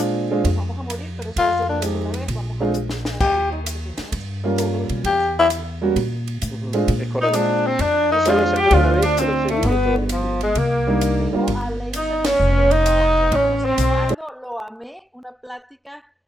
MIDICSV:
0, 0, Header, 1, 7, 480
1, 0, Start_track
1, 0, Tempo, 459770
1, 1425, Time_signature, 4, 2, 24, 8
1, 14771, End_track
2, 0, Start_track
2, 0, Title_t, "Tenor saxophone"
2, 0, Program_c, 0, 66
2, 1443, Note_on_c, 0, 65, 79
2, 1737, Note_off_c, 0, 65, 0
2, 1765, Note_on_c, 0, 62, 57
2, 1902, Note_off_c, 0, 62, 0
2, 3346, Note_on_c, 0, 67, 80
2, 3647, Note_off_c, 0, 67, 0
2, 3673, Note_on_c, 0, 63, 38
2, 3749, Note_off_c, 0, 63, 0
2, 5281, Note_on_c, 0, 67, 78
2, 5574, Note_off_c, 0, 67, 0
2, 5629, Note_on_c, 0, 64, 87
2, 5709, Note_off_c, 0, 64, 0
2, 7541, Note_on_c, 0, 63, 77
2, 7684, Note_on_c, 0, 62, 81
2, 7700, Note_off_c, 0, 63, 0
2, 8009, Note_on_c, 0, 60, 71
2, 8025, Note_off_c, 0, 62, 0
2, 8160, Note_on_c, 0, 62, 81
2, 8176, Note_off_c, 0, 60, 0
2, 8466, Note_off_c, 0, 62, 0
2, 8472, Note_on_c, 0, 63, 86
2, 8657, Note_on_c, 0, 65, 73
2, 8673, Note_off_c, 0, 63, 0
2, 8982, Note_on_c, 0, 67, 98
2, 8998, Note_off_c, 0, 65, 0
2, 9123, Note_on_c, 0, 65, 65
2, 9138, Note_off_c, 0, 67, 0
2, 9438, Note_off_c, 0, 65, 0
2, 9447, Note_on_c, 0, 62, 70
2, 9613, Note_on_c, 0, 60, 73
2, 9629, Note_off_c, 0, 62, 0
2, 9924, Note_off_c, 0, 60, 0
2, 9932, Note_on_c, 0, 57, 69
2, 10100, Note_on_c, 0, 59, 81
2, 10115, Note_off_c, 0, 57, 0
2, 10408, Note_off_c, 0, 59, 0
2, 10416, Note_on_c, 0, 50, 40
2, 10565, Note_on_c, 0, 53, 62
2, 10580, Note_off_c, 0, 50, 0
2, 10880, Note_off_c, 0, 53, 0
2, 10889, Note_on_c, 0, 56, 75
2, 11051, Note_on_c, 0, 58, 65
2, 11066, Note_off_c, 0, 56, 0
2, 11844, Note_off_c, 0, 58, 0
2, 12500, Note_on_c, 0, 63, 72
2, 12800, Note_on_c, 0, 61, 89
2, 12816, Note_off_c, 0, 63, 0
2, 13283, Note_on_c, 0, 63, 101
2, 13298, Note_off_c, 0, 61, 0
2, 13950, Note_on_c, 0, 61, 76
2, 13965, Note_off_c, 0, 63, 0
2, 14252, Note_on_c, 0, 60, 92
2, 14267, Note_off_c, 0, 61, 0
2, 14725, Note_off_c, 0, 60, 0
2, 14771, End_track
3, 0, Start_track
3, 0, Title_t, "Tenor saxophone"
3, 0, Program_c, 1, 66
3, 7527, Note_on_c, 1, 63, 74
3, 7663, Note_on_c, 1, 62, 61
3, 7678, Note_off_c, 1, 63, 0
3, 7997, Note_on_c, 1, 60, 72
3, 8012, Note_off_c, 1, 62, 0
3, 8153, Note_on_c, 1, 62, 68
3, 8168, Note_off_c, 1, 60, 0
3, 8473, Note_off_c, 1, 62, 0
3, 8480, Note_on_c, 1, 63, 65
3, 8638, Note_on_c, 1, 65, 70
3, 8654, Note_off_c, 1, 63, 0
3, 8946, Note_on_c, 1, 67, 81
3, 8961, Note_off_c, 1, 65, 0
3, 9121, Note_on_c, 1, 65, 69
3, 9136, Note_off_c, 1, 67, 0
3, 9423, Note_off_c, 1, 65, 0
3, 9429, Note_on_c, 1, 62, 79
3, 9590, Note_on_c, 1, 60, 68
3, 9605, Note_off_c, 1, 62, 0
3, 9909, Note_off_c, 1, 60, 0
3, 9915, Note_on_c, 1, 57, 59
3, 10064, Note_on_c, 1, 59, 66
3, 10079, Note_off_c, 1, 57, 0
3, 10389, Note_off_c, 1, 59, 0
3, 10402, Note_on_c, 1, 50, 33
3, 10559, Note_on_c, 1, 53, 58
3, 10569, Note_off_c, 1, 50, 0
3, 10877, Note_off_c, 1, 53, 0
3, 10893, Note_on_c, 1, 56, 60
3, 11030, Note_on_c, 1, 58, 60
3, 11046, Note_off_c, 1, 56, 0
3, 11834, Note_off_c, 1, 58, 0
3, 12486, Note_on_c, 1, 63, 60
3, 12790, Note_on_c, 1, 61, 75
3, 12806, Note_off_c, 1, 63, 0
3, 13272, Note_on_c, 1, 63, 97
3, 13287, Note_off_c, 1, 61, 0
3, 13919, Note_on_c, 1, 61, 65
3, 13935, Note_off_c, 1, 63, 0
3, 14234, Note_on_c, 1, 60, 73
3, 14249, Note_off_c, 1, 61, 0
3, 14716, Note_off_c, 1, 60, 0
3, 14771, End_track
4, 0, Start_track
4, 0, Title_t, "Upright piano"
4, 0, Program_c, 2, 0
4, 0, Note_on_c, 2, 56, 68
4, 0, Note_on_c, 2, 60, 60
4, 0, Note_on_c, 2, 62, 66
4, 0, Note_on_c, 2, 65, 82
4, 281, Note_off_c, 2, 56, 0
4, 282, Note_off_c, 2, 60, 0
4, 283, Note_off_c, 2, 62, 0
4, 286, Note_off_c, 2, 65, 0
4, 322, Note_on_c, 2, 56, 65
4, 326, Note_on_c, 2, 62, 65
4, 329, Note_on_c, 2, 60, 61
4, 331, Note_on_c, 2, 65, 75
4, 456, Note_off_c, 2, 56, 0
4, 458, Note_off_c, 2, 62, 0
4, 459, Note_off_c, 2, 60, 0
4, 461, Note_off_c, 2, 65, 0
4, 1901, Note_on_c, 2, 56, 45
4, 1908, Note_on_c, 2, 60, 39
4, 1914, Note_on_c, 2, 63, 39
4, 1918, Note_on_c, 2, 67, 52
4, 2195, Note_off_c, 2, 56, 0
4, 2199, Note_off_c, 2, 60, 0
4, 2202, Note_off_c, 2, 63, 0
4, 2204, Note_off_c, 2, 67, 0
4, 2720, Note_on_c, 2, 56, 62
4, 2720, Note_on_c, 2, 60, 55
4, 2727, Note_on_c, 2, 62, 58
4, 2731, Note_on_c, 2, 65, 69
4, 2853, Note_off_c, 2, 56, 0
4, 2853, Note_off_c, 2, 60, 0
4, 2857, Note_off_c, 2, 62, 0
4, 2859, Note_off_c, 2, 65, 0
4, 4632, Note_on_c, 2, 55, 60
4, 4637, Note_on_c, 2, 58, 62
4, 4646, Note_on_c, 2, 61, 55
4, 4648, Note_on_c, 2, 65, 73
4, 5233, Note_off_c, 2, 55, 0
4, 5235, Note_off_c, 2, 58, 0
4, 5240, Note_off_c, 2, 61, 0
4, 5241, Note_off_c, 2, 65, 0
4, 6071, Note_on_c, 2, 55, 58
4, 6072, Note_on_c, 2, 58, 49
4, 6083, Note_on_c, 2, 66, 65
4, 6085, Note_on_c, 2, 61, 54
4, 6208, Note_off_c, 2, 55, 0
4, 6209, Note_off_c, 2, 58, 0
4, 6214, Note_off_c, 2, 66, 0
4, 6215, Note_off_c, 2, 61, 0
4, 7035, Note_on_c, 2, 56, 67
4, 7036, Note_on_c, 2, 60, 63
4, 7041, Note_on_c, 2, 62, 61
4, 7043, Note_on_c, 2, 65, 71
4, 7170, Note_off_c, 2, 56, 0
4, 7170, Note_off_c, 2, 60, 0
4, 7173, Note_off_c, 2, 62, 0
4, 7174, Note_off_c, 2, 65, 0
4, 7649, Note_on_c, 2, 56, 60
4, 7658, Note_on_c, 2, 60, 57
4, 7658, Note_on_c, 2, 62, 52
4, 7669, Note_on_c, 2, 65, 60
4, 7948, Note_off_c, 2, 56, 0
4, 7953, Note_off_c, 2, 60, 0
4, 7953, Note_off_c, 2, 62, 0
4, 7958, Note_off_c, 2, 65, 0
4, 8618, Note_on_c, 2, 60, 63
4, 8620, Note_on_c, 2, 56, 68
4, 8632, Note_on_c, 2, 62, 56
4, 8633, Note_on_c, 2, 65, 66
4, 8913, Note_off_c, 2, 60, 0
4, 8914, Note_off_c, 2, 56, 0
4, 8920, Note_off_c, 2, 62, 0
4, 8921, Note_off_c, 2, 65, 0
4, 9098, Note_on_c, 2, 57, 66
4, 9101, Note_on_c, 2, 60, 58
4, 9110, Note_on_c, 2, 62, 57
4, 9116, Note_on_c, 2, 65, 73
4, 10061, Note_off_c, 2, 57, 0
4, 10063, Note_off_c, 2, 60, 0
4, 10067, Note_off_c, 2, 62, 0
4, 10070, Note_off_c, 2, 65, 0
4, 11349, Note_on_c, 2, 55, 64
4, 11353, Note_on_c, 2, 58, 62
4, 11358, Note_on_c, 2, 62, 55
4, 11365, Note_on_c, 2, 63, 66
4, 11798, Note_off_c, 2, 55, 0
4, 11800, Note_off_c, 2, 58, 0
4, 11802, Note_off_c, 2, 62, 0
4, 11806, Note_off_c, 2, 63, 0
4, 11826, Note_on_c, 2, 55, 65
4, 11836, Note_on_c, 2, 58, 61
4, 11840, Note_on_c, 2, 62, 58
4, 11844, Note_on_c, 2, 65, 69
4, 11968, Note_off_c, 2, 55, 0
4, 11973, Note_off_c, 2, 58, 0
4, 11975, Note_off_c, 2, 62, 0
4, 11977, Note_off_c, 2, 65, 0
4, 14722, Note_on_c, 2, 53, 60
4, 14723, Note_on_c, 2, 56, 57
4, 14733, Note_on_c, 2, 62, 70
4, 14734, Note_on_c, 2, 60, 60
4, 14771, Note_off_c, 2, 53, 0
4, 14771, Note_off_c, 2, 56, 0
4, 14771, Note_off_c, 2, 60, 0
4, 14771, Note_off_c, 2, 62, 0
4, 14771, End_track
5, 0, Start_track
5, 0, Title_t, "Upright bass"
5, 0, Program_c, 3, 32
5, 0, Note_on_c, 3, 46, 77
5, 423, Note_off_c, 3, 46, 0
5, 465, Note_on_c, 3, 41, 78
5, 1382, Note_off_c, 3, 41, 0
5, 1423, Note_on_c, 3, 41, 75
5, 2341, Note_off_c, 3, 41, 0
5, 2382, Note_on_c, 3, 34, 81
5, 3300, Note_off_c, 3, 34, 0
5, 3346, Note_on_c, 3, 39, 72
5, 4107, Note_off_c, 3, 39, 0
5, 4303, Note_on_c, 3, 43, 80
5, 5066, Note_off_c, 3, 43, 0
5, 5113, Note_on_c, 3, 47, 56
5, 5254, Note_off_c, 3, 47, 0
5, 5266, Note_on_c, 3, 40, 68
5, 6182, Note_off_c, 3, 40, 0
5, 6222, Note_on_c, 3, 46, 84
5, 6668, Note_off_c, 3, 46, 0
5, 6703, Note_on_c, 3, 45, 69
5, 7149, Note_off_c, 3, 45, 0
5, 7184, Note_on_c, 3, 46, 80
5, 8102, Note_off_c, 3, 46, 0
5, 8136, Note_on_c, 3, 41, 77
5, 9058, Note_off_c, 3, 41, 0
5, 9093, Note_on_c, 3, 38, 80
5, 10017, Note_off_c, 3, 38, 0
5, 10052, Note_on_c, 3, 31, 77
5, 10978, Note_off_c, 3, 31, 0
5, 11018, Note_on_c, 3, 36, 75
5, 11786, Note_off_c, 3, 36, 0
5, 11981, Note_on_c, 3, 31, 77
5, 12904, Note_off_c, 3, 31, 0
5, 12940, Note_on_c, 3, 29, 77
5, 13864, Note_off_c, 3, 29, 0
5, 13903, Note_on_c, 3, 33, 82
5, 14354, Note_off_c, 3, 33, 0
5, 14384, Note_on_c, 3, 35, 74
5, 14771, Note_off_c, 3, 35, 0
5, 14771, End_track
6, 0, Start_track
6, 0, Title_t, "Muted upright bass strokes"
6, 4161, Note_on_c, 9, 29, 34
6, 4265, Note_off_c, 9, 29, 0
6, 11839, Note_on_c, 9, 29, 31
6, 11944, Note_off_c, 9, 29, 0
6, 14771, End_track
7, 0, Start_track
7, 0, Title_t, "Drums"
7, 464, Note_on_c, 9, 36, 35
7, 467, Note_on_c, 9, 51, 58
7, 569, Note_off_c, 9, 36, 0
7, 571, Note_off_c, 9, 51, 0
7, 938, Note_on_c, 9, 44, 42
7, 938, Note_on_c, 9, 51, 58
7, 1043, Note_off_c, 9, 44, 0
7, 1043, Note_off_c, 9, 51, 0
7, 1273, Note_on_c, 9, 51, 39
7, 1378, Note_off_c, 9, 51, 0
7, 1424, Note_on_c, 9, 36, 29
7, 1426, Note_on_c, 9, 51, 57
7, 1528, Note_off_c, 9, 36, 0
7, 1530, Note_off_c, 9, 51, 0
7, 1901, Note_on_c, 9, 44, 61
7, 1901, Note_on_c, 9, 51, 63
7, 2005, Note_off_c, 9, 44, 0
7, 2005, Note_off_c, 9, 51, 0
7, 2231, Note_on_c, 9, 51, 44
7, 2336, Note_off_c, 9, 51, 0
7, 2384, Note_on_c, 9, 36, 34
7, 2384, Note_on_c, 9, 51, 57
7, 2488, Note_off_c, 9, 36, 0
7, 2488, Note_off_c, 9, 51, 0
7, 2861, Note_on_c, 9, 44, 44
7, 2965, Note_off_c, 9, 44, 0
7, 3022, Note_on_c, 9, 38, 51
7, 3127, Note_off_c, 9, 38, 0
7, 3186, Note_on_c, 9, 38, 67
7, 3290, Note_off_c, 9, 38, 0
7, 3345, Note_on_c, 9, 49, 69
7, 3346, Note_on_c, 9, 36, 68
7, 3450, Note_off_c, 9, 49, 0
7, 3451, Note_off_c, 9, 36, 0
7, 3825, Note_on_c, 9, 44, 51
7, 3825, Note_on_c, 9, 51, 68
7, 3929, Note_off_c, 9, 44, 0
7, 3929, Note_off_c, 9, 51, 0
7, 4150, Note_on_c, 9, 51, 42
7, 4151, Note_on_c, 9, 38, 46
7, 4254, Note_off_c, 9, 51, 0
7, 4255, Note_off_c, 9, 38, 0
7, 4305, Note_on_c, 9, 36, 31
7, 4305, Note_on_c, 9, 51, 60
7, 4409, Note_off_c, 9, 36, 0
7, 4409, Note_off_c, 9, 51, 0
7, 4784, Note_on_c, 9, 44, 49
7, 4784, Note_on_c, 9, 51, 61
7, 4888, Note_off_c, 9, 44, 0
7, 4888, Note_off_c, 9, 51, 0
7, 5109, Note_on_c, 9, 51, 43
7, 5214, Note_off_c, 9, 51, 0
7, 5265, Note_on_c, 9, 36, 33
7, 5267, Note_on_c, 9, 51, 58
7, 5370, Note_off_c, 9, 36, 0
7, 5371, Note_off_c, 9, 51, 0
7, 5744, Note_on_c, 9, 44, 45
7, 5744, Note_on_c, 9, 51, 58
7, 5848, Note_off_c, 9, 44, 0
7, 5848, Note_off_c, 9, 51, 0
7, 6223, Note_on_c, 9, 36, 32
7, 6225, Note_on_c, 9, 51, 54
7, 6328, Note_off_c, 9, 36, 0
7, 6329, Note_off_c, 9, 51, 0
7, 6551, Note_on_c, 9, 51, 37
7, 6655, Note_off_c, 9, 51, 0
7, 6698, Note_on_c, 9, 44, 56
7, 6698, Note_on_c, 9, 51, 58
7, 6803, Note_off_c, 9, 44, 0
7, 6803, Note_off_c, 9, 51, 0
7, 7027, Note_on_c, 9, 51, 41
7, 7132, Note_off_c, 9, 51, 0
7, 7183, Note_on_c, 9, 36, 33
7, 7183, Note_on_c, 9, 51, 55
7, 7287, Note_off_c, 9, 36, 0
7, 7288, Note_off_c, 9, 51, 0
7, 7657, Note_on_c, 9, 44, 54
7, 7657, Note_on_c, 9, 51, 63
7, 7762, Note_off_c, 9, 44, 0
7, 7762, Note_off_c, 9, 51, 0
7, 8133, Note_on_c, 9, 51, 57
7, 8137, Note_on_c, 9, 36, 34
7, 8238, Note_off_c, 9, 51, 0
7, 8241, Note_off_c, 9, 36, 0
7, 8616, Note_on_c, 9, 44, 43
7, 8616, Note_on_c, 9, 51, 64
7, 8721, Note_off_c, 9, 44, 0
7, 8721, Note_off_c, 9, 51, 0
7, 8934, Note_on_c, 9, 51, 37
7, 9039, Note_off_c, 9, 51, 0
7, 9090, Note_on_c, 9, 51, 57
7, 9094, Note_on_c, 9, 36, 34
7, 9195, Note_off_c, 9, 51, 0
7, 9198, Note_off_c, 9, 36, 0
7, 9421, Note_on_c, 9, 51, 61
7, 9525, Note_off_c, 9, 51, 0
7, 9573, Note_on_c, 9, 44, 59
7, 9678, Note_off_c, 9, 44, 0
7, 9901, Note_on_c, 9, 51, 43
7, 10006, Note_off_c, 9, 51, 0
7, 10050, Note_on_c, 9, 51, 58
7, 10056, Note_on_c, 9, 36, 33
7, 10155, Note_off_c, 9, 51, 0
7, 10160, Note_off_c, 9, 36, 0
7, 10537, Note_on_c, 9, 44, 47
7, 10537, Note_on_c, 9, 51, 59
7, 10641, Note_off_c, 9, 44, 0
7, 10641, Note_off_c, 9, 51, 0
7, 10864, Note_on_c, 9, 51, 41
7, 10969, Note_off_c, 9, 51, 0
7, 11018, Note_on_c, 9, 51, 57
7, 11020, Note_on_c, 9, 36, 32
7, 11122, Note_off_c, 9, 51, 0
7, 11125, Note_off_c, 9, 36, 0
7, 11498, Note_on_c, 9, 44, 64
7, 11498, Note_on_c, 9, 51, 58
7, 11602, Note_off_c, 9, 44, 0
7, 11602, Note_off_c, 9, 51, 0
7, 11981, Note_on_c, 9, 51, 55
7, 11984, Note_on_c, 9, 36, 29
7, 12085, Note_off_c, 9, 51, 0
7, 12089, Note_off_c, 9, 36, 0
7, 12459, Note_on_c, 9, 44, 54
7, 12459, Note_on_c, 9, 51, 64
7, 12564, Note_off_c, 9, 44, 0
7, 12564, Note_off_c, 9, 51, 0
7, 12783, Note_on_c, 9, 51, 65
7, 12785, Note_on_c, 9, 38, 79
7, 12888, Note_off_c, 9, 51, 0
7, 12889, Note_off_c, 9, 38, 0
7, 13270, Note_on_c, 9, 51, 44
7, 13375, Note_off_c, 9, 51, 0
7, 13423, Note_on_c, 9, 44, 55
7, 13423, Note_on_c, 9, 51, 63
7, 13527, Note_off_c, 9, 44, 0
7, 13527, Note_off_c, 9, 51, 0
7, 13903, Note_on_c, 9, 51, 54
7, 13905, Note_on_c, 9, 36, 30
7, 14008, Note_off_c, 9, 51, 0
7, 14010, Note_off_c, 9, 36, 0
7, 14384, Note_on_c, 9, 44, 45
7, 14384, Note_on_c, 9, 51, 60
7, 14489, Note_off_c, 9, 44, 0
7, 14489, Note_off_c, 9, 51, 0
7, 14710, Note_on_c, 9, 51, 40
7, 14771, Note_off_c, 9, 51, 0
7, 14771, End_track
0, 0, End_of_file